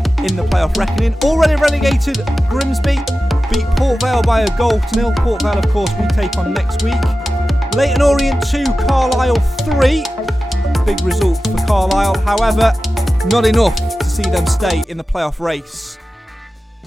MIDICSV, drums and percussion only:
0, 0, Header, 1, 3, 480
1, 0, Start_track
1, 0, Key_signature, -1, "minor"
1, 0, Tempo, 465116
1, 1493, Time_signature, 4, 2, 24, 8
1, 15314, End_track
2, 0, Start_track
2, 0, Title_t, "Percussion blips"
2, 186, Note_on_c, 9, 77, 47
2, 289, Note_off_c, 9, 77, 0
2, 533, Note_on_c, 9, 77, 46
2, 636, Note_off_c, 9, 77, 0
2, 905, Note_on_c, 9, 77, 43
2, 1009, Note_off_c, 9, 77, 0
2, 1253, Note_on_c, 9, 77, 45
2, 1356, Note_off_c, 9, 77, 0
2, 1625, Note_on_c, 9, 77, 47
2, 1728, Note_off_c, 9, 77, 0
2, 1973, Note_on_c, 9, 77, 46
2, 2076, Note_off_c, 9, 77, 0
2, 2346, Note_on_c, 9, 77, 45
2, 2449, Note_off_c, 9, 77, 0
2, 2694, Note_on_c, 9, 77, 47
2, 2797, Note_off_c, 9, 77, 0
2, 3066, Note_on_c, 9, 77, 45
2, 3169, Note_off_c, 9, 77, 0
2, 3546, Note_on_c, 9, 77, 44
2, 3649, Note_off_c, 9, 77, 0
2, 3893, Note_on_c, 9, 77, 46
2, 3997, Note_off_c, 9, 77, 0
2, 4266, Note_on_c, 9, 77, 42
2, 4369, Note_off_c, 9, 77, 0
2, 4614, Note_on_c, 9, 77, 45
2, 4717, Note_off_c, 9, 77, 0
2, 4985, Note_on_c, 9, 77, 43
2, 5089, Note_off_c, 9, 77, 0
2, 5333, Note_on_c, 9, 77, 43
2, 5436, Note_off_c, 9, 77, 0
2, 5705, Note_on_c, 9, 77, 46
2, 5808, Note_off_c, 9, 77, 0
2, 6053, Note_on_c, 9, 77, 42
2, 6156, Note_off_c, 9, 77, 0
2, 6425, Note_on_c, 9, 77, 45
2, 6528, Note_off_c, 9, 77, 0
2, 6773, Note_on_c, 9, 77, 43
2, 6876, Note_off_c, 9, 77, 0
2, 7145, Note_on_c, 9, 77, 45
2, 7248, Note_off_c, 9, 77, 0
2, 7493, Note_on_c, 9, 77, 43
2, 7596, Note_off_c, 9, 77, 0
2, 7864, Note_on_c, 9, 77, 40
2, 7967, Note_off_c, 9, 77, 0
2, 8212, Note_on_c, 9, 77, 41
2, 8315, Note_off_c, 9, 77, 0
2, 8584, Note_on_c, 9, 77, 40
2, 8688, Note_off_c, 9, 77, 0
2, 8933, Note_on_c, 9, 77, 41
2, 9036, Note_off_c, 9, 77, 0
2, 9305, Note_on_c, 9, 77, 45
2, 9408, Note_off_c, 9, 77, 0
2, 9653, Note_on_c, 9, 77, 44
2, 9756, Note_off_c, 9, 77, 0
2, 10025, Note_on_c, 9, 77, 41
2, 10128, Note_off_c, 9, 77, 0
2, 10373, Note_on_c, 9, 77, 43
2, 10476, Note_off_c, 9, 77, 0
2, 10745, Note_on_c, 9, 77, 43
2, 10848, Note_off_c, 9, 77, 0
2, 11225, Note_on_c, 9, 77, 44
2, 11329, Note_off_c, 9, 77, 0
2, 11573, Note_on_c, 9, 77, 45
2, 11677, Note_off_c, 9, 77, 0
2, 11945, Note_on_c, 9, 77, 41
2, 12049, Note_off_c, 9, 77, 0
2, 12293, Note_on_c, 9, 77, 46
2, 12396, Note_off_c, 9, 77, 0
2, 12665, Note_on_c, 9, 77, 45
2, 12769, Note_off_c, 9, 77, 0
2, 13013, Note_on_c, 9, 77, 46
2, 13117, Note_off_c, 9, 77, 0
2, 13385, Note_on_c, 9, 77, 49
2, 13488, Note_off_c, 9, 77, 0
2, 13733, Note_on_c, 9, 77, 44
2, 13836, Note_off_c, 9, 77, 0
2, 14105, Note_on_c, 9, 77, 47
2, 14208, Note_off_c, 9, 77, 0
2, 14453, Note_on_c, 9, 77, 49
2, 14556, Note_off_c, 9, 77, 0
2, 14825, Note_on_c, 9, 77, 50
2, 14928, Note_off_c, 9, 77, 0
2, 15173, Note_on_c, 9, 77, 47
2, 15276, Note_off_c, 9, 77, 0
2, 15314, End_track
3, 0, Start_track
3, 0, Title_t, "Drums"
3, 53, Note_on_c, 9, 36, 127
3, 156, Note_off_c, 9, 36, 0
3, 293, Note_on_c, 9, 45, 93
3, 294, Note_on_c, 9, 42, 101
3, 397, Note_off_c, 9, 42, 0
3, 397, Note_off_c, 9, 45, 0
3, 533, Note_on_c, 9, 36, 127
3, 636, Note_off_c, 9, 36, 0
3, 773, Note_on_c, 9, 42, 99
3, 877, Note_off_c, 9, 42, 0
3, 1013, Note_on_c, 9, 36, 119
3, 1117, Note_off_c, 9, 36, 0
3, 1253, Note_on_c, 9, 42, 90
3, 1357, Note_off_c, 9, 42, 0
3, 1493, Note_on_c, 9, 36, 122
3, 1597, Note_off_c, 9, 36, 0
3, 1734, Note_on_c, 9, 42, 92
3, 1837, Note_off_c, 9, 42, 0
3, 1973, Note_on_c, 9, 36, 124
3, 2077, Note_off_c, 9, 36, 0
3, 2213, Note_on_c, 9, 45, 88
3, 2214, Note_on_c, 9, 42, 92
3, 2316, Note_off_c, 9, 45, 0
3, 2317, Note_off_c, 9, 42, 0
3, 2454, Note_on_c, 9, 36, 125
3, 2557, Note_off_c, 9, 36, 0
3, 2694, Note_on_c, 9, 42, 97
3, 2797, Note_off_c, 9, 42, 0
3, 2934, Note_on_c, 9, 36, 121
3, 3037, Note_off_c, 9, 36, 0
3, 3174, Note_on_c, 9, 42, 89
3, 3277, Note_off_c, 9, 42, 0
3, 3414, Note_on_c, 9, 36, 126
3, 3517, Note_off_c, 9, 36, 0
3, 3653, Note_on_c, 9, 42, 88
3, 3757, Note_off_c, 9, 42, 0
3, 3894, Note_on_c, 9, 36, 117
3, 3997, Note_off_c, 9, 36, 0
3, 4133, Note_on_c, 9, 45, 81
3, 4134, Note_on_c, 9, 42, 91
3, 4237, Note_off_c, 9, 42, 0
3, 4237, Note_off_c, 9, 45, 0
3, 4373, Note_on_c, 9, 36, 116
3, 4477, Note_off_c, 9, 36, 0
3, 4613, Note_on_c, 9, 42, 92
3, 4717, Note_off_c, 9, 42, 0
3, 4853, Note_on_c, 9, 36, 119
3, 4853, Note_on_c, 9, 37, 96
3, 4956, Note_off_c, 9, 36, 0
3, 4956, Note_off_c, 9, 37, 0
3, 5093, Note_on_c, 9, 42, 87
3, 5196, Note_off_c, 9, 42, 0
3, 5333, Note_on_c, 9, 36, 113
3, 5436, Note_off_c, 9, 36, 0
3, 5573, Note_on_c, 9, 42, 89
3, 5676, Note_off_c, 9, 42, 0
3, 5813, Note_on_c, 9, 36, 117
3, 5916, Note_off_c, 9, 36, 0
3, 6053, Note_on_c, 9, 42, 91
3, 6053, Note_on_c, 9, 45, 89
3, 6156, Note_off_c, 9, 42, 0
3, 6156, Note_off_c, 9, 45, 0
3, 6293, Note_on_c, 9, 36, 111
3, 6396, Note_off_c, 9, 36, 0
3, 6532, Note_on_c, 9, 42, 92
3, 6636, Note_off_c, 9, 42, 0
3, 6773, Note_on_c, 9, 36, 110
3, 6773, Note_on_c, 9, 37, 101
3, 6876, Note_off_c, 9, 36, 0
3, 6876, Note_off_c, 9, 37, 0
3, 7012, Note_on_c, 9, 42, 86
3, 7115, Note_off_c, 9, 42, 0
3, 7252, Note_on_c, 9, 36, 112
3, 7356, Note_off_c, 9, 36, 0
3, 7492, Note_on_c, 9, 42, 87
3, 7596, Note_off_c, 9, 42, 0
3, 7733, Note_on_c, 9, 36, 111
3, 7836, Note_off_c, 9, 36, 0
3, 7972, Note_on_c, 9, 42, 90
3, 7972, Note_on_c, 9, 45, 88
3, 8075, Note_off_c, 9, 45, 0
3, 8076, Note_off_c, 9, 42, 0
3, 8213, Note_on_c, 9, 36, 115
3, 8316, Note_off_c, 9, 36, 0
3, 8453, Note_on_c, 9, 42, 86
3, 8556, Note_off_c, 9, 42, 0
3, 8693, Note_on_c, 9, 36, 108
3, 8693, Note_on_c, 9, 37, 99
3, 8796, Note_off_c, 9, 36, 0
3, 8796, Note_off_c, 9, 37, 0
3, 8933, Note_on_c, 9, 42, 79
3, 9036, Note_off_c, 9, 42, 0
3, 9173, Note_on_c, 9, 36, 117
3, 9276, Note_off_c, 9, 36, 0
3, 9413, Note_on_c, 9, 42, 86
3, 9516, Note_off_c, 9, 42, 0
3, 9653, Note_on_c, 9, 36, 119
3, 9756, Note_off_c, 9, 36, 0
3, 9893, Note_on_c, 9, 42, 90
3, 9893, Note_on_c, 9, 45, 89
3, 9996, Note_off_c, 9, 45, 0
3, 9997, Note_off_c, 9, 42, 0
3, 10133, Note_on_c, 9, 36, 115
3, 10236, Note_off_c, 9, 36, 0
3, 10373, Note_on_c, 9, 42, 91
3, 10476, Note_off_c, 9, 42, 0
3, 10613, Note_on_c, 9, 36, 110
3, 10613, Note_on_c, 9, 37, 104
3, 10717, Note_off_c, 9, 36, 0
3, 10717, Note_off_c, 9, 37, 0
3, 10853, Note_on_c, 9, 42, 84
3, 10956, Note_off_c, 9, 42, 0
3, 11093, Note_on_c, 9, 36, 123
3, 11099, Note_on_c, 9, 82, 59
3, 11196, Note_off_c, 9, 36, 0
3, 11202, Note_off_c, 9, 82, 0
3, 11221, Note_on_c, 9, 82, 38
3, 11324, Note_off_c, 9, 82, 0
3, 11333, Note_on_c, 9, 42, 94
3, 11436, Note_off_c, 9, 42, 0
3, 11465, Note_on_c, 9, 82, 74
3, 11569, Note_off_c, 9, 82, 0
3, 11569, Note_on_c, 9, 82, 64
3, 11573, Note_on_c, 9, 36, 118
3, 11673, Note_off_c, 9, 82, 0
3, 11676, Note_off_c, 9, 36, 0
3, 11708, Note_on_c, 9, 82, 37
3, 11811, Note_off_c, 9, 82, 0
3, 11813, Note_on_c, 9, 42, 94
3, 11813, Note_on_c, 9, 45, 97
3, 11916, Note_off_c, 9, 42, 0
3, 11916, Note_off_c, 9, 45, 0
3, 11951, Note_on_c, 9, 82, 73
3, 12053, Note_on_c, 9, 36, 122
3, 12054, Note_off_c, 9, 82, 0
3, 12057, Note_on_c, 9, 82, 60
3, 12156, Note_off_c, 9, 36, 0
3, 12160, Note_off_c, 9, 82, 0
3, 12187, Note_on_c, 9, 82, 39
3, 12290, Note_off_c, 9, 82, 0
3, 12293, Note_on_c, 9, 42, 98
3, 12396, Note_off_c, 9, 42, 0
3, 12427, Note_on_c, 9, 82, 75
3, 12530, Note_off_c, 9, 82, 0
3, 12533, Note_on_c, 9, 36, 116
3, 12533, Note_on_c, 9, 37, 107
3, 12537, Note_on_c, 9, 82, 63
3, 12636, Note_off_c, 9, 36, 0
3, 12636, Note_off_c, 9, 37, 0
3, 12641, Note_off_c, 9, 82, 0
3, 12666, Note_on_c, 9, 82, 36
3, 12769, Note_off_c, 9, 82, 0
3, 12773, Note_on_c, 9, 42, 90
3, 12876, Note_off_c, 9, 42, 0
3, 12903, Note_on_c, 9, 82, 76
3, 13007, Note_off_c, 9, 82, 0
3, 13013, Note_on_c, 9, 36, 126
3, 13014, Note_on_c, 9, 82, 66
3, 13116, Note_off_c, 9, 36, 0
3, 13117, Note_off_c, 9, 82, 0
3, 13149, Note_on_c, 9, 82, 37
3, 13252, Note_off_c, 9, 82, 0
3, 13253, Note_on_c, 9, 42, 92
3, 13356, Note_off_c, 9, 42, 0
3, 13389, Note_on_c, 9, 82, 77
3, 13489, Note_off_c, 9, 82, 0
3, 13489, Note_on_c, 9, 82, 65
3, 13493, Note_on_c, 9, 36, 127
3, 13592, Note_off_c, 9, 82, 0
3, 13596, Note_off_c, 9, 36, 0
3, 13620, Note_on_c, 9, 82, 41
3, 13724, Note_off_c, 9, 82, 0
3, 13733, Note_on_c, 9, 42, 100
3, 13733, Note_on_c, 9, 45, 90
3, 13836, Note_off_c, 9, 42, 0
3, 13836, Note_off_c, 9, 45, 0
3, 13872, Note_on_c, 9, 82, 76
3, 13972, Note_off_c, 9, 82, 0
3, 13972, Note_on_c, 9, 82, 62
3, 13973, Note_on_c, 9, 36, 123
3, 14075, Note_off_c, 9, 82, 0
3, 14076, Note_off_c, 9, 36, 0
3, 14109, Note_on_c, 9, 82, 37
3, 14212, Note_off_c, 9, 82, 0
3, 14213, Note_on_c, 9, 42, 99
3, 14316, Note_off_c, 9, 42, 0
3, 14345, Note_on_c, 9, 82, 73
3, 14448, Note_off_c, 9, 82, 0
3, 14452, Note_on_c, 9, 82, 68
3, 14453, Note_on_c, 9, 36, 123
3, 14453, Note_on_c, 9, 37, 109
3, 14555, Note_off_c, 9, 82, 0
3, 14556, Note_off_c, 9, 36, 0
3, 14556, Note_off_c, 9, 37, 0
3, 14587, Note_on_c, 9, 82, 44
3, 14690, Note_off_c, 9, 82, 0
3, 14693, Note_on_c, 9, 42, 89
3, 14796, Note_off_c, 9, 42, 0
3, 14827, Note_on_c, 9, 82, 86
3, 14927, Note_off_c, 9, 82, 0
3, 14927, Note_on_c, 9, 82, 70
3, 14933, Note_on_c, 9, 36, 127
3, 15030, Note_off_c, 9, 82, 0
3, 15036, Note_off_c, 9, 36, 0
3, 15063, Note_on_c, 9, 82, 42
3, 15167, Note_off_c, 9, 82, 0
3, 15173, Note_on_c, 9, 42, 92
3, 15276, Note_off_c, 9, 42, 0
3, 15314, End_track
0, 0, End_of_file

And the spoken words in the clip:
in the playoff reckoning. Already relegated Grimsby beat Port Vale by a goal to nil. Port Vale, of course, we take on next week. Leyton Orient 2, Carlisle 3. Big result for Carlisle, however, not enough to see them stay in the playoff race.